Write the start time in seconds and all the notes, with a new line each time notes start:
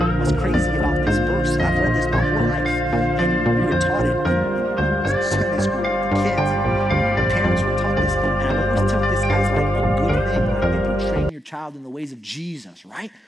Already playing: A#1 D3 F4 F5
0.00 F3 A#4 C5
0.27 D2
0.43 G#4
0.54 F2 D5
0.80 D2
1.07 G#2 C5
1.60 F2 D#5
1.86 A#1
2.13 A#1 D5
2.39 A#2
2.66 F5
2.93 A#2
3.19 F3 D5
3.46 A#2
3.72 F2 C5
3.99 A#1
4.25 G1 F2 G3 G4 A#4 D5
4.78 D2 C5
5.05 G1 D5
5.32 G1
5.58 G2
5.65 C5
5.85 F5
6.11 G2
6.38 D3 G5
6.64 A#1
6.91 D2 F5
7.17 A#1 D5
7.44 F2
7.97 D2 D5
8.24 G1
8.50 G1 C5
8.77 G2
9.03 D5
9.23 G5
9.30 G2 F5
9.56 D3
9.83 A#1
10.09 D2 C5
10.36 A#1
10.62 F2 A#4
11.16 D2